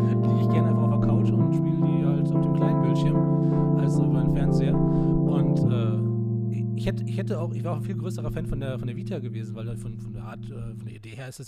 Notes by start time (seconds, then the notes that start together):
Already playing: A#2 G3 A3 F4 G4
0.22 A#2 G3 A3 F4
0.48 A#2 G3 A3 F4
1.02 A#2 G3 A3 E4
1.39 D3 F3 C4 E4
1.81 D3 F3 C4 E4
2.34 D3 F3 C4 E4
2.61 D3 F3 C4 E4
3.14 D3 F3 C4 E4
3.52 D3 F3 C4 E4
3.94 D3 F3 C4 D4
4.47 D3 F3 C4 G4
4.73 D3 F3 C4 E4
5.26 D3 F3 C4 D4
5.62 A#2 G3 A3
5.67 F4